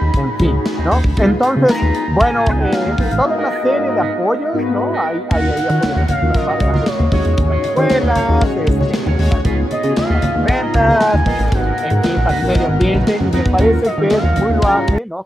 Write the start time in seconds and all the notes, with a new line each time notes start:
Already playing: B5
0.00 D#2, muted clean electric guitar stroke
0.14 muted clean electric guitar stroke, kick, closed hi-hat
0.27 muted clean electric guitar stroke
0.39 C#2 C#4 D#4 F#4 G#4, kick, closed hi-hat
0.52 muted clean electric guitar stroke
0.65 muted clean electric guitar stroke, snare, clap, closed hi-hat
0.78 D#2 D#4 G#4 D#5
0.91 D#2 D#4 G#4 C#5, open hi-hat
1.04 D2, muted clean electric guitar stroke, kick
1.17 C#2 B3 D#4 F4 G#4 B4, kick, closed hi-hat
1.31 muted clean electric guitar stroke
1.43 D#4 F4 B4, closed hi-hat
1.56 C#3 B3 D#4 F4 G#4 B4
1.69 A#5, muted clean electric guitar stroke, snare, clap, closed hi-hat
1.82 D#2 D#4 F4 B4
1.95 D#4 F4 B4, closed hi-hat
2.08 D#2
2.20 G#5, muted clean electric guitar stroke, kick, closed hi-hat
2.34 D#4 F4 B4
2.46 C#2 B3 D#4 F4 G#4 B4, kick, closed hi-hat
2.59 F#5, muted clean electric guitar stroke
2.73 F5, muted clean electric guitar stroke, snare, clap, closed hi-hat
2.85 D#2, muted clean electric guitar stroke
2.98 A#1 D#4 F4 B4, kick, open hi-hat
3.11 A1 F5, muted clean electric guitar stroke, closed hi-hat
3.24 G#2 B3 D#4 F#4 A#4 D#5, muted clean electric guitar stroke
3.37 B3 F#4 A#4
3.50 B3 F#4 A#4
3.62 G#2 B3 D#4 F#4 A#4, muted clean electric guitar stroke
3.76 muted clean electric guitar stroke
3.89 B3 F#4 A#4
4.01 B3 F#4 B4
4.14 muted clean electric guitar stroke
4.27 muted clean electric guitar stroke
4.41 muted clean electric guitar stroke
4.53 G#2 B3 D#4 F#4 A#4
4.60 B4
4.66 muted clean electric guitar stroke
4.79 muted clean electric guitar stroke
4.92 B3 F#4 B4
5.05 B3 F#4 A#4
5.18 muted clean electric guitar stroke
5.30 D#2 C#4 F4 F#4 A#4 C#5 F5 F#5, kick, crash, muted conga, low conga
5.44 muted clean electric guitar stroke
5.56 F#4 C#5 F5, closed hi-hat, muted conga
5.69 D#3 C#4 F4 F#4 C#5 F5, closed hi-hat
5.82 muted clean electric guitar stroke, snare, clap, closed hi-hat, muted conga, high conga
5.95 D#2 F#4 C#5 F5
6.08 F#4 C#5 F5, closed hi-hat, muted conga, high conga, low conga
6.21 D#2 C#4 F4 F#4 A#4, muted clean electric guitar stroke
6.34 F#3 F4 A#4 D#5, muted clean electric guitar stroke, kick, closed hi-hat, muted conga
6.47 F#4 C#5 F5
6.60 C#2 F#4 C#5 F5, kick, closed hi-hat
6.73 F#3 F4 A#4, high conga
6.86 C#5, muted clean electric guitar stroke, snare, clap, closed hi-hat, muted conga
6.99 D#2, muted clean electric guitar stroke, high conga
7.11 D#2 G#3 C#4 D#4 F#4 G#4 C#5 D#5, kick, open hi-hat, muted conga, low conga
7.25 E2, muted clean electric guitar stroke, closed hi-hat
7.38 D#2, muted clean electric guitar stroke, kick, closed hi-hat, muted conga, low conga
7.51 G#4 C#5 D#5
7.63 G#4 C#5 D#5, closed hi-hat, muted conga
7.76 D#3 C#4 D#4 F#4 G#4, closed hi-hat
7.90 muted clean electric guitar stroke, snare, clap, closed hi-hat, muted conga, high conga
8.03 D#2 G#4 C#5 D#5
8.15 G#4 C#5 F5, closed hi-hat, high conga, low conga
8.28 D#2 C#4 D#4 F#4 G#4, muted clean electric guitar stroke
8.41 G#3 F#4 C#5, muted clean electric guitar stroke, kick, closed hi-hat
8.55 muted clean electric guitar stroke
8.67 C#2, kick, closed hi-hat
8.80 G#3 F#4 C#5, muted clean electric guitar stroke, high conga
8.93 muted clean electric guitar stroke, snare, clap, closed hi-hat, muted conga
9.06 D#2 G#4 C#5 F5, high conga
9.19 D#2 G#3 F#4 G#4 C#5 D#5, open hi-hat, muted conga, low conga
9.32 D2, muted clean electric guitar stroke, kick, closed hi-hat
9.44 C#2 B3 D#4 F4 G#4 B4 D#5, kick, closed hi-hat, muted conga, low conga
9.57 muted clean electric guitar stroke
9.70 F4 B4 D#5, closed hi-hat, muted conga
9.83 C#3 B3 D#4 F4 G#4 B4 D#5, closed hi-hat
9.96 F5, snare, clap, closed hi-hat, muted conga, high conga
10.09 D#2 F4 B4 D#5
10.22 F4 B4 D#5, closed hi-hat, muted conga, high conga, low conga
10.35 D#2 B3 D#4 F4 G#4, muted clean electric guitar stroke
10.48 B3 G#4 D#5 A#5, muted clean electric guitar stroke, kick, closed hi-hat, muted conga
10.61 F4 B4 D#5
10.74 C#2 F4 B4 D#5, kick, closed hi-hat
10.87 B3 G#4 D#5, muted clean electric guitar stroke, high conga
11.00 G#5, muted clean electric guitar stroke, snare, clap, closed hi-hat
11.13 D#2, muted clean electric guitar stroke, high conga
11.26 A#1 B3 F4 A#4 B4 D#5, kick, open hi-hat, muted conga, low conga
11.39 A1, muted clean electric guitar stroke, closed hi-hat
11.52 G#1 B3 D#4 F#4 A#4 F#5, muted clean electric guitar stroke, kick, closed hi-hat, muted conga, low conga
11.65 B3 F#4 A#4
11.77 B3 F#4 A#4, closed hi-hat
11.90 G#2 B3 D#4 F#4 A#4, muted clean electric guitar stroke, closed hi-hat
12.03 muted clean electric guitar stroke, snare, clap, closed hi-hat, high conga
12.16 A#1 B3 F#4 A#4
12.29 B3 F#4 B4, open hi-hat, high conga, low conga
12.42 A#1 B3 D#4 F#4 A#4, muted clean electric guitar stroke
12.55 B3 A#4 D#5, muted clean electric guitar stroke, kick, closed hi-hat
12.68 G#1, muted clean electric guitar stroke
12.81 A#1, kick, closed hi-hat, muted conga
12.94 A#1 F#3 D#4 B4, muted clean electric guitar stroke, high conga
13.07 muted clean electric guitar stroke, snare, clap, closed hi-hat, muted conga
13.20 F#2, muted clean electric guitar stroke, high conga
13.33 F2 F#3 B3 D#4 F#4 A#4 B4, closed hi-hat, low conga
13.46 E2, muted clean electric guitar stroke, kick, closed hi-hat
13.58 D#2 C#4 F4 F#4 A#4 C#5 F5, kick, closed hi-hat, muted conga, low conga
13.72 muted clean electric guitar stroke
13.85 F#4 C#5 D#5 F5, closed hi-hat, muted conga
13.97 D#3 C#4 F4 F#4 A#4 C#5 F5
14.10 F5, muted clean electric guitar stroke, snare, clap, closed hi-hat, muted conga, high conga
14.23 D#2 F#4 C#5 F5
14.36 F#4 C#5 F5, closed hi-hat, muted conga, high conga, low conga
14.49 D#2 C#4 F4 F#4 G#4, muted clean electric guitar stroke
14.62 F#3 F4 A#4 A#5, muted clean electric guitar stroke, kick, closed hi-hat
14.75 F#4 C#5 F5
14.88 C#2 F#4 C#5 F5, kick, closed hi-hat, muted conga